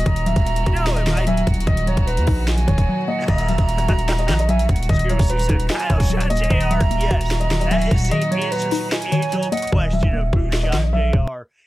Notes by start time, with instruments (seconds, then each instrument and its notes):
Already playing: string section A#2 D#3 F#3 F#4
0.06 808-style bass D#1, synth pluck D#3, grand piano D#5, flute A#5, kick, closed hi-hat
0.16 closed hi-hat
0.26 synth pluck F#3, grand piano E5, closed hi-hat
0.36 808-style bass D#1, kick, closed hi-hat
0.46 synth pluck A#3, closed hi-hat
0.56 closed hi-hat
0.66 808-style bass D#1, synth pluck F#4, kick, closed hi-hat
0.76 closed hi-hat
0.86 synth pluck D#5, snare, clap, closed hi-hat
0.96 grand piano D#5, closed hi-hat
1.07 synth pluck D#3, snare, clap, closed hi-hat
1.17 grand piano D#5, closed hi-hat
1.27 synth pluck F#3, grand piano E5, flute G#5, closed hi-hat
1.37 closed hi-hat
1.47 808-style bass D#1, synth pluck A#2, flute F#5, kick, closed hi-hat
1.54 closed hi-hat
1.60 closed hi-hat
1.67 808-style bass D#1, synth pluck D#3, grand piano D#5, kick, closed hi-hat
1.77 closed hi-hat
1.87 synth pluck F#3, grand piano C#5, flute A#5, closed hi-hat
1.97 808-style bass D#1, kick, closed hi-hat
2.07 grand piano B4, closed hi-hat
2.17 808-style bass D#2, closed hi-hat
2.27 808-style bass A#1, synth pluck D#4, kick, open hi-hat
2.48 synth pluck D#5, flute G#5, snare, clap, closed hi-hat
2.58 closed hi-hat
2.67 808-style bass D#1, synth pluck D#3, grand piano C#5, kick, closed hi-hat
2.78 kick, closed hi-hat
2.89 synth pluck F#3
3.08 synth pluck A#3, grand piano D#5, flute F#5
3.28 808-style bass D#1, synth pluck D#3, grand piano D#5, flute A#5, kick, closed hi-hat
3.38 closed hi-hat
3.48 synth pluck F#3, grand piano E5, closed hi-hat
3.58 808-style bass D#1, kick, closed hi-hat
3.68 synth pluck A#3, closed hi-hat
3.78 closed hi-hat
3.89 808-style bass D#1, synth pluck F#4, kick, closed hi-hat
3.99 closed hi-hat
4.08 synth pluck D#5, snare, clap, closed hi-hat
4.19 grand piano D#5, closed hi-hat
4.29 808-style bass A#1, synth pluck D#3, snare, clap, closed hi-hat
4.39 grand piano D#5, closed hi-hat
4.48 synth pluck F#3, grand piano E5, flute G#5, closed hi-hat
4.59 closed hi-hat
4.69 808-style bass D#1, synth pluck A#2, flute F#5, kick, closed hi-hat
4.76 closed hi-hat
4.82 closed hi-hat
4.89 808-style bass D#1, synth pluck D#3, grand piano D#5, kick, closed hi-hat
4.99 closed hi-hat
5.09 synth pluck F#3, grand piano C#5, flute A#5, closed hi-hat
5.19 808-style bass D#1, kick, closed hi-hat
5.30 grand piano B4, closed hi-hat
5.39 closed hi-hat
5.49 808-style bass D#1, synth pluck D#4, kick, closed hi-hat, open hi-hat
5.60 closed hi-hat
5.70 synth pluck D#5, flute G#5, snare, clap, closed hi-hat
5.80 closed hi-hat
5.90 808-style bass D#1, synth pluck D#3, grand piano C#5, kick, closed hi-hat
6.00 kick, closed hi-hat
6.10 synth pluck F#3, closed hi-hat
6.21 closed hi-hat
6.30 synth pluck A#3, grand piano D#5, closed hi-hat
6.37 closed hi-hat
6.44 closed hi-hat
6.50 808-style bass D#1, string section A#2 D#3 F#3 F#4, synth pluck D#3, grand piano D#5, flute A#5, kick, closed hi-hat
6.60 closed hi-hat
6.70 synth pluck F#3, grand piano E5, closed hi-hat
6.80 808-style bass D#1, kick, closed hi-hat
6.91 synth pluck A#3, closed hi-hat
7.01 closed hi-hat
7.11 808-style bass D#1, synth pluck F#4, kick, closed hi-hat
7.21 closed hi-hat
7.31 synth pluck D#5, snare, clap, closed hi-hat
7.40 grand piano D#5, closed hi-hat
7.51 synth pluck D#3, snare, clap, closed hi-hat
7.61 grand piano D#5, closed hi-hat
7.71 synth pluck F#3, grand piano E5, flute G#5, closed hi-hat
7.82 closed hi-hat
7.91 808-style bass D#1, synth pluck A#2, flute F#5, kick, closed hi-hat
7.98 closed hi-hat
8.05 closed hi-hat
8.11 synth pluck D#3, grand piano D#5, closed hi-hat
8.21 closed hi-hat
8.31 synth pluck F#3, grand piano C#5, flute A#5, closed hi-hat
8.41 closed hi-hat
8.51 grand piano B4, closed hi-hat
8.62 closed hi-hat
8.71 synth pluck D#4, open hi-hat
8.92 synth pluck D#5, flute G#5, snare, clap, closed hi-hat
9.02 closed hi-hat
9.12 synth pluck D#3, grand piano C#5, closed hi-hat
9.22 closed hi-hat
9.32 synth pluck F#3, closed hi-hat
9.43 closed hi-hat
9.52 synth pluck A#3, grand piano D#5, flute F#5, closed hi-hat
9.57 closed hi-hat
9.62 closed hi-hat
9.67 closed hi-hat
9.72 808-style bass D#1, synth pluck D#3, grand piano D#5, kick
9.93 synth pluck F#3, grand piano E5
10.03 808-style bass D#1, kick
10.13 synth pluck A#3
10.33 808-style bass D#1, synth pluck F#4, kick
10.53 synth pluck D#5, snare, clap
10.63 grand piano D#5
10.73 808-style bass A#1, synth pluck D#3, snare, clap
10.84 grand piano D#5
10.93 synth pluck F#3, grand piano E5
11.13 808-style bass D#1, synth pluck A#2, kick